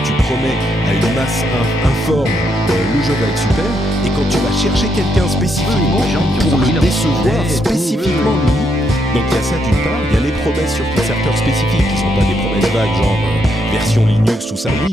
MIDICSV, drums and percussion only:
0, 0, Header, 1, 2, 480
1, 0, Start_track
1, 0, Key_signature, 0, "minor"
1, 0, Tempo, 827586
1, 111, Time_signature, 4, 2, 24, 8
1, 8632, End_track
2, 0, Start_track
2, 0, Title_t, "Drums"
2, 110, Note_on_c, 9, 36, 118
2, 110, Note_on_c, 9, 46, 58
2, 168, Note_off_c, 9, 36, 0
2, 168, Note_off_c, 9, 46, 0
2, 350, Note_on_c, 9, 54, 81
2, 408, Note_off_c, 9, 54, 0
2, 587, Note_on_c, 9, 54, 102
2, 592, Note_on_c, 9, 46, 60
2, 598, Note_on_c, 9, 38, 107
2, 645, Note_off_c, 9, 54, 0
2, 650, Note_off_c, 9, 46, 0
2, 656, Note_off_c, 9, 38, 0
2, 711, Note_on_c, 9, 54, 30
2, 769, Note_off_c, 9, 54, 0
2, 949, Note_on_c, 9, 54, 76
2, 1007, Note_off_c, 9, 54, 0
2, 1071, Note_on_c, 9, 36, 105
2, 1072, Note_on_c, 9, 46, 56
2, 1129, Note_off_c, 9, 36, 0
2, 1130, Note_off_c, 9, 46, 0
2, 1309, Note_on_c, 9, 54, 66
2, 1367, Note_off_c, 9, 54, 0
2, 1551, Note_on_c, 9, 54, 97
2, 1554, Note_on_c, 9, 46, 54
2, 1560, Note_on_c, 9, 38, 107
2, 1609, Note_off_c, 9, 54, 0
2, 1612, Note_off_c, 9, 46, 0
2, 1618, Note_off_c, 9, 38, 0
2, 1671, Note_on_c, 9, 54, 26
2, 1729, Note_off_c, 9, 54, 0
2, 1793, Note_on_c, 9, 54, 70
2, 1851, Note_off_c, 9, 54, 0
2, 1911, Note_on_c, 9, 54, 28
2, 1969, Note_off_c, 9, 54, 0
2, 2030, Note_on_c, 9, 46, 59
2, 2031, Note_on_c, 9, 36, 110
2, 2034, Note_on_c, 9, 54, 25
2, 2088, Note_off_c, 9, 46, 0
2, 2089, Note_off_c, 9, 36, 0
2, 2092, Note_off_c, 9, 54, 0
2, 2154, Note_on_c, 9, 54, 27
2, 2212, Note_off_c, 9, 54, 0
2, 2271, Note_on_c, 9, 54, 73
2, 2329, Note_off_c, 9, 54, 0
2, 2395, Note_on_c, 9, 54, 27
2, 2453, Note_off_c, 9, 54, 0
2, 2508, Note_on_c, 9, 54, 100
2, 2512, Note_on_c, 9, 46, 57
2, 2518, Note_on_c, 9, 38, 107
2, 2566, Note_off_c, 9, 54, 0
2, 2570, Note_off_c, 9, 46, 0
2, 2576, Note_off_c, 9, 38, 0
2, 2628, Note_on_c, 9, 54, 28
2, 2686, Note_off_c, 9, 54, 0
2, 2753, Note_on_c, 9, 36, 71
2, 2811, Note_off_c, 9, 36, 0
2, 2867, Note_on_c, 9, 54, 73
2, 2925, Note_off_c, 9, 54, 0
2, 2991, Note_on_c, 9, 54, 26
2, 2994, Note_on_c, 9, 36, 112
2, 2996, Note_on_c, 9, 46, 63
2, 3049, Note_off_c, 9, 54, 0
2, 3052, Note_off_c, 9, 36, 0
2, 3054, Note_off_c, 9, 46, 0
2, 3228, Note_on_c, 9, 54, 62
2, 3286, Note_off_c, 9, 54, 0
2, 3348, Note_on_c, 9, 54, 23
2, 3406, Note_off_c, 9, 54, 0
2, 3468, Note_on_c, 9, 54, 92
2, 3483, Note_on_c, 9, 38, 63
2, 3526, Note_off_c, 9, 54, 0
2, 3541, Note_off_c, 9, 38, 0
2, 3591, Note_on_c, 9, 54, 27
2, 3597, Note_on_c, 9, 48, 66
2, 3649, Note_off_c, 9, 54, 0
2, 3655, Note_off_c, 9, 48, 0
2, 3712, Note_on_c, 9, 54, 75
2, 3716, Note_on_c, 9, 45, 82
2, 3770, Note_off_c, 9, 54, 0
2, 3774, Note_off_c, 9, 45, 0
2, 3838, Note_on_c, 9, 43, 85
2, 3896, Note_off_c, 9, 43, 0
2, 3955, Note_on_c, 9, 36, 115
2, 3958, Note_on_c, 9, 49, 103
2, 4013, Note_off_c, 9, 36, 0
2, 4016, Note_off_c, 9, 49, 0
2, 4194, Note_on_c, 9, 54, 71
2, 4195, Note_on_c, 9, 46, 58
2, 4252, Note_off_c, 9, 54, 0
2, 4253, Note_off_c, 9, 46, 0
2, 4432, Note_on_c, 9, 54, 91
2, 4434, Note_on_c, 9, 46, 80
2, 4440, Note_on_c, 9, 38, 115
2, 4490, Note_off_c, 9, 54, 0
2, 4492, Note_off_c, 9, 46, 0
2, 4498, Note_off_c, 9, 38, 0
2, 4676, Note_on_c, 9, 46, 52
2, 4734, Note_off_c, 9, 46, 0
2, 4913, Note_on_c, 9, 54, 67
2, 4916, Note_on_c, 9, 36, 117
2, 4916, Note_on_c, 9, 46, 74
2, 4971, Note_off_c, 9, 54, 0
2, 4974, Note_off_c, 9, 36, 0
2, 4974, Note_off_c, 9, 46, 0
2, 5156, Note_on_c, 9, 54, 66
2, 5157, Note_on_c, 9, 36, 77
2, 5158, Note_on_c, 9, 46, 56
2, 5214, Note_off_c, 9, 54, 0
2, 5215, Note_off_c, 9, 36, 0
2, 5216, Note_off_c, 9, 46, 0
2, 5396, Note_on_c, 9, 54, 110
2, 5398, Note_on_c, 9, 46, 81
2, 5404, Note_on_c, 9, 38, 106
2, 5454, Note_off_c, 9, 54, 0
2, 5456, Note_off_c, 9, 46, 0
2, 5462, Note_off_c, 9, 38, 0
2, 5637, Note_on_c, 9, 54, 82
2, 5639, Note_on_c, 9, 36, 73
2, 5639, Note_on_c, 9, 46, 51
2, 5695, Note_off_c, 9, 54, 0
2, 5697, Note_off_c, 9, 36, 0
2, 5697, Note_off_c, 9, 46, 0
2, 5879, Note_on_c, 9, 36, 118
2, 5879, Note_on_c, 9, 46, 75
2, 5937, Note_off_c, 9, 36, 0
2, 5937, Note_off_c, 9, 46, 0
2, 6117, Note_on_c, 9, 54, 78
2, 6122, Note_on_c, 9, 46, 60
2, 6128, Note_on_c, 9, 38, 35
2, 6175, Note_off_c, 9, 54, 0
2, 6180, Note_off_c, 9, 46, 0
2, 6186, Note_off_c, 9, 38, 0
2, 6358, Note_on_c, 9, 46, 71
2, 6358, Note_on_c, 9, 54, 103
2, 6364, Note_on_c, 9, 38, 110
2, 6416, Note_off_c, 9, 46, 0
2, 6416, Note_off_c, 9, 54, 0
2, 6422, Note_off_c, 9, 38, 0
2, 6484, Note_on_c, 9, 38, 29
2, 6542, Note_off_c, 9, 38, 0
2, 6597, Note_on_c, 9, 46, 55
2, 6655, Note_off_c, 9, 46, 0
2, 6838, Note_on_c, 9, 54, 64
2, 6839, Note_on_c, 9, 36, 117
2, 6839, Note_on_c, 9, 46, 84
2, 6896, Note_off_c, 9, 54, 0
2, 6897, Note_off_c, 9, 36, 0
2, 6897, Note_off_c, 9, 46, 0
2, 7078, Note_on_c, 9, 46, 64
2, 7079, Note_on_c, 9, 36, 76
2, 7079, Note_on_c, 9, 54, 61
2, 7136, Note_off_c, 9, 46, 0
2, 7137, Note_off_c, 9, 36, 0
2, 7137, Note_off_c, 9, 54, 0
2, 7313, Note_on_c, 9, 54, 90
2, 7319, Note_on_c, 9, 46, 87
2, 7325, Note_on_c, 9, 38, 120
2, 7371, Note_off_c, 9, 54, 0
2, 7377, Note_off_c, 9, 46, 0
2, 7383, Note_off_c, 9, 38, 0
2, 7554, Note_on_c, 9, 54, 67
2, 7555, Note_on_c, 9, 46, 61
2, 7557, Note_on_c, 9, 36, 80
2, 7612, Note_off_c, 9, 54, 0
2, 7613, Note_off_c, 9, 46, 0
2, 7615, Note_off_c, 9, 36, 0
2, 7795, Note_on_c, 9, 46, 81
2, 7797, Note_on_c, 9, 36, 114
2, 7853, Note_off_c, 9, 46, 0
2, 7855, Note_off_c, 9, 36, 0
2, 8034, Note_on_c, 9, 46, 60
2, 8036, Note_on_c, 9, 54, 72
2, 8092, Note_off_c, 9, 46, 0
2, 8094, Note_off_c, 9, 54, 0
2, 8274, Note_on_c, 9, 46, 77
2, 8275, Note_on_c, 9, 54, 96
2, 8280, Note_on_c, 9, 38, 118
2, 8332, Note_off_c, 9, 46, 0
2, 8333, Note_off_c, 9, 54, 0
2, 8338, Note_off_c, 9, 38, 0
2, 8515, Note_on_c, 9, 46, 55
2, 8573, Note_off_c, 9, 46, 0
2, 8632, End_track
0, 0, End_of_file